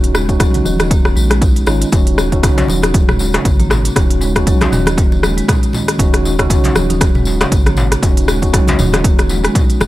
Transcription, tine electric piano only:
Already playing: C#4 D#4 F#4
0.29 C#4 D#4 F#4
1.67 C#4 D#4 F4
1.92 C#4 D#4 F#4
2.32 C#4 D#4 F#4
3.96 C#4 D#4 F#4
4.36 C#4 D#4 F#4
5.99 C#4 D#4 F#4
6.39 C#4 D#4 F#4
8.03 C#4 D#4 F#4
8.42 C#4 D#4 F#4

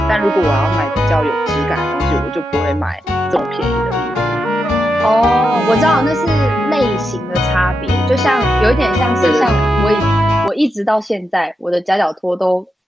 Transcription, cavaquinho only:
0.43 E4 G#4 C#5 E5
0.72 E4 G#4 C#5 E5
0.96 D#4 G#4 B4 D#5
1.46 D#4 G#4 B4 D#5
1.75 D#4 G#4 B4 D#5
2.00 G#4 B4 C#5 F5
2.53 G#4 B4 C#5 F5
3.07 F#4 A#4 C#5 F#5
3.62 F#4 A#4 C#5 F#5
3.91 F#4 A#4 C#5 F#5
4.15 G#4 A#4 D5 F5
4.69 G#4 A#4 D5 F5
5.00 G#4 A#4 D5 F5
5.23 G4 A#4 D#5 G5
5.75 G4 A#4 D#5 G5
6.27 D#4 G#4 B4 D#5
6.81 D#4 G#4 B4 D#5
7.35 D#4 B4 D#5 F#5
7.88 D#4 B4 D#5 F#5
8.17 D#4 B4 D#5 F#5
8.40 D#4 B4 D#5 F#5
8.93 D#4 B4 D#5 F#5
9.22 D#4 B4 D#5 F#5
9.46 E4 G#4 C#5 E5
10.00 E4 G#4 C#5 E5
10.29 E4 G#4 C#5 E5

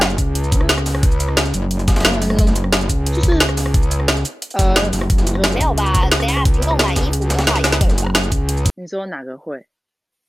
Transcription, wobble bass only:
Already playing: F#1
0.18 C#2
1.54 F#1
2.05 F#1
2.39 F#1
2.89 C#2
4.59 F#1
4.93 F#1
5.10 F#1
5.61 C#2
6.96 C#2
7.81 F#1
8.32 C#2

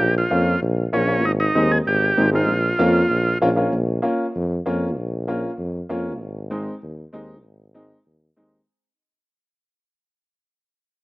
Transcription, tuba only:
0.00 A#1
0.31 F2
0.62 A#1
0.93 A#1
1.24 G#1
1.55 D#2
1.86 G#1
2.17 G#1
2.48 A#1
2.79 F2
3.09 A#1
3.41 A#1
3.72 A#1
4.35 F2
4.67 F2
4.97 A#1
5.58 F2
5.90 F2
6.19 G#1
6.83 D#2
7.13 D#2
7.44 G#1
8.06 D#2
8.37 D#2

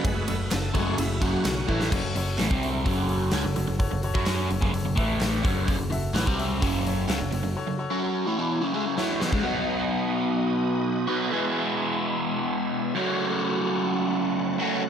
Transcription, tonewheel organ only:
Already playing: B4
0.04 G#3 A3 F#4
0.52 A4
0.74 G#3 A3 F#4
0.99 E4
1.22 F#4
9.09 B3 C4
9.16 D4 E4
9.21 F4 G4
9.26 A4 B4
9.33 C5 D5
9.38 E5 F5
9.43 B3 D#4 F#4 D#5
11.32 B3 E4 G#4 E5
12.96 C#4 F#4 A4 F#5

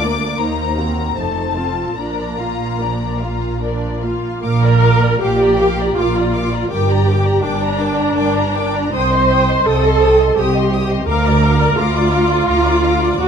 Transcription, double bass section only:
Already playing: D2
0.40 D#2
1.18 F1
1.99 A#1
4.43 A#1
5.21 A#1
5.98 A#1
6.72 G1
7.43 G1
8.16 G1
8.94 C2
9.65 C2
10.36 C2
11.06 D2
11.76 D2
12.48 D2
13.19 D#2

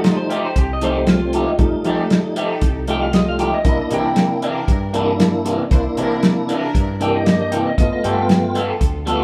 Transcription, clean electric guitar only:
0.30 F3 A3 D#4 G4
0.82 F3 A3 D#4 G4
1.34 F3 A3 D#4 G4
1.85 F3 A3 D#4 G4
2.36 F3 A3 D#4 G4
2.88 F3 A3 D#4 G4
3.39 F3 A3 D#4 G4
3.90 C3 E3 A#3 D4
4.43 C3 E3 A#3 D4
4.93 C3 E3 A#3 D4
5.45 C3 E3 A#3 D4
5.97 C3 E3 A#3 D4
6.49 C3 E3 A#3 D4
7.00 C3 E3 A#3 D4
7.52 C3 E3 A#3 D4
8.04 G3 B3 F4 A4
8.55 G3 B3 F4 A4
9.06 G3 B3 F4 A4

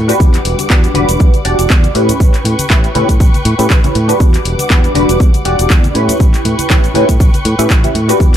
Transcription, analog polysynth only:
0.08 D4 F#4 G4 B4
0.70 D4 F#4 G4 B4
0.94 D4 F#4 G4 B4
1.45 D4 F#4 G4 D5
1.94 C#4 E4 G4 B4
2.70 C#4 E4 G4 B4
2.95 C#4 E4 G4 B4
3.59 C#4 E4 G4 B4
3.84 C#4 E4 G4 B4
4.08 D4 F#4 G4 B4
4.70 D4 F#4 G4 B4
4.95 D4 F#4 G4 B4
5.45 D4 F#4 G4 D5
5.94 C#4 E4 G4 B4
6.70 C#4 E4 G4 B4
6.95 C#4 E4 G4 B4
7.58 C#4 E4 G4 B4
7.84 C#4 E4 G4 B4
8.08 D4 F#4 G4 B4

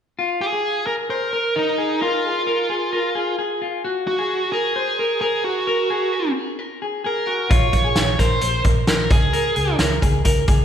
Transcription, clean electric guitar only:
0.19 F4
0.53 G#4
0.87 A#4
1.10 C5
1.33 A#4
1.56 A#4
1.78 G#4
2.01 A#4
2.25 G#4
2.47 A#4
2.70 G#4
2.93 A#4
3.15 G#4
3.39 G#4
3.62 F4
3.85 F#4
4.19 G#4
4.53 A#4
4.76 C5
4.99 A#4
5.22 A#4
5.45 G#4
5.67 A#4
5.90 G#4
6.13 A#4
6.36 G#4
6.59 A#4
6.82 G#4
7.04 G#4
7.27 F#4
7.50 F4
7.84 G#4
8.18 A#4
8.42 C5
8.64 A#4
8.87 A#4
9.10 G#4
9.33 A#4
9.56 G#4
9.79 A#4
10.02 G#4
10.25 A#4
10.48 G#4

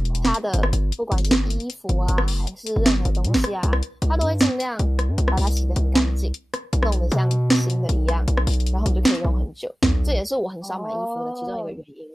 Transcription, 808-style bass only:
Already playing: E1
0.54 G1
0.73 G1
1.12 G1
1.89 G1
2.08 G1
2.28 F#1
2.76 G1
3.05 G1
3.25 B2
3.34 G1
3.63 C2
4.02 C2
4.21 G2
4.79 C2
5.08 G2
5.18 C2
5.37 C2
5.76 C2
6.73 B1
7.12 B2
7.89 B1
8.28 B1
8.47 B1
8.86 B1
9.24 B1
9.83 B1

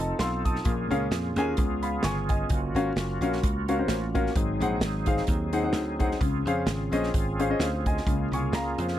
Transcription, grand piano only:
0.00 D#5 A5
0.20 F5 C6
0.45 A5 D#6
0.65 A#2
0.91 C#4 G#4 A#4 F5
1.37 C#4 G#4 A#4 G#5
1.58 C#3
1.83 F5 B5
2.04 G#5 C#6
2.29 D#5 G#5
2.76 C#4 F#4 A#4 F5
3.22 C#4 F#4 A#4 F5
3.69 C#4 F#4 A#4 F5
3.79 C#4 F#4 A#4 C5
4.15 C#4 F#4 A#4 F5
4.36 G#2
4.62 D#4 G#4 C5 F#5
5.07 D#4 G#4 C5 F5
5.53 D#4 G#4 C5 F#5
5.63 D#4 G#4 C5 F#5
5.99 D#4 G#4 C5 F#5
6.20 C#3
6.47 C#4 G#4 C5 F5
6.93 C#4 G#4 C5 D#5
7.39 C#4 G#4 C5 F5
7.50 C#4 G#4 C5 D#5
7.60 C5 F5
7.87 D#5 G#5
8.08 C#3
8.34 G#5 C#6
8.55 F5 A#5
8.80 C5 F5

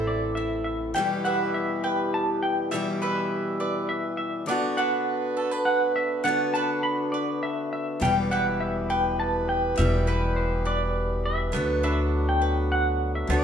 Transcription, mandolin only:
Already playing: A3 E4 C5 E5
0.37 E4
0.96 G3
1.25 E4 B4 E5
1.84 B4
2.72 G3
3.02 E4 B4 E5
3.60 B4
4.49 B3
4.78 D4 B4 F#5
5.37 A4
5.51 B4
6.25 B3
6.55 D4 B4 F#5
7.14 B4
8.02 G3
8.31 E4 B4 G5
8.90 B4
9.78 G3
10.07 E4 B4 G5
10.65 B4
11.53 B3
11.83 D4 B4
12.42 B4
13.30 B3

